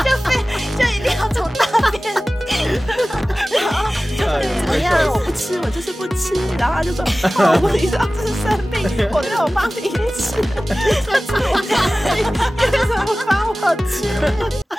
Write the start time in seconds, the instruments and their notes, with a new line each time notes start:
Already playing: analog synth pad D#3 B3 G#4, ambient pad G#4 D#5
0.01 fm bass B1, closed hi-hat
0.11 open hi-hat
0.25 fm bass A#1, closed hi-hat
0.35 wobble bass G#1, synth pluck G#4, kick
0.59 open hi-hat
0.73 closed hi-hat
0.83 fm bass B1, kick, snare
1.07 fm bass G#1, open hi-hat
1.21 closed hi-hat
1.31 kick
1.45 wobble bass B1, closed hi-hat
1.55 synth pluck C#5, open hi-hat
1.69 closed hi-hat
1.79 kick, snare
1.93 closed hi-hat
2.03 open hi-hat
2.17 closed hi-hat
2.27 synth pluck B4, kick
2.41 synth pluck B4
2.51 wobble bass B1, open hi-hat
2.65 closed hi-hat
2.75 kick, snare
2.99 open hi-hat
3.13 wobble bass F#1, closed hi-hat
3.23 fm bass G#1, kick
3.37 closed hi-hat
3.47 open hi-hat
3.61 synth pluck G#4, closed hi-hat
3.71 kick, snare
3.85 fm bass B1, closed hi-hat
3.95 fm bass G#1, open hi-hat
4.09 closed hi-hat
4.19 wobble bass G#1, synth pluck G#4, analog synth pad A#4, kick
4.43 open hi-hat
4.55 ambient pad B3, closed hi-hat
4.67 fm bass B1, kick, snare
4.91 fm bass G#1, open hi-hat
5.05 synth pluck G#4, closed hi-hat
5.15 synth pluck G#4, kick
5.29 wobble bass B1, closed hi-hat
5.39 open hi-hat
5.53 closed hi-hat
5.63 kick, snare
5.77 closed hi-hat
5.87 open hi-hat
6.01 closed hi-hat
6.11 synth pluck F#4, kick
6.25 synth pluck F#4
6.35 wobble bass B1, open hi-hat
6.49 closed hi-hat
6.59 kick, snare
6.73 fm bass F#1
6.83 open hi-hat
6.97 closed hi-hat
7.07 kick
7.21 closed hi-hat
7.31 open hi-hat
7.45 closed hi-hat
7.55 kick, snare
7.69 fm bass B1, closed hi-hat
7.79 open hi-hat
7.93 fm bass A#1, closed hi-hat
8.03 wobble bass G#1, synth pluck G#4, kick
8.27 open hi-hat
8.41 closed hi-hat
8.51 fm bass B1, kick, snare
8.75 fm bass G#1, open hi-hat
8.89 closed hi-hat
8.99 kick
9.13 wobble bass B1, closed hi-hat
9.23 synth pluck C#5, open hi-hat
9.37 closed hi-hat
9.47 kick, snare
9.61 closed hi-hat
9.71 open hi-hat
9.85 closed hi-hat
9.95 synth pluck B4, kick
10.09 synth pluck B4, closed hi-hat
10.19 wobble bass B1, open hi-hat
10.33 closed hi-hat
10.43 kick, snare
10.57 fm bass G#1, closed hi-hat
10.67 open hi-hat
10.81 closed hi-hat
10.91 wobble bass G#1, kick
11.05 closed hi-hat
11.15 open hi-hat
11.29 fm bass G#1, synth pluck G#4, closed hi-hat
11.39 kick, snare
11.53 snare, closed hi-hat
11.63 open hi-hat
11.71 snare
11.77 wobble bass G#1, closed hi-hat
11.87 wobble bass G#1, analog synth pad G#4, synth pluck G#4, kick
12.11 open hi-hat
12.23 ambient pad D#5, closed hi-hat
12.35 fm bass B1, kick, snare
12.59 fm bass G#1, open hi-hat
12.73 synth pluck G#4, closed hi-hat
12.83 synth pluck G#4, kick
12.97 wobble bass B1, closed hi-hat
13.07 open hi-hat
13.21 closed hi-hat
13.31 kick, snare
13.45 closed hi-hat
13.55 open hi-hat
13.69 closed hi-hat
13.79 synth pluck F#4, kick
13.93 synth pluck F#4
14.03 wobble bass B1, open hi-hat
14.17 closed hi-hat
14.27 kick, snare
14.41 fm bass F#1
14.51 open hi-hat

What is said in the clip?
非就一定要从大便，就是怎么样？我不吃，我就是不吃。然后他就说：“哦，你知道这是生病，我对我帮你吃，这次我生病，你为什么不帮我吃？”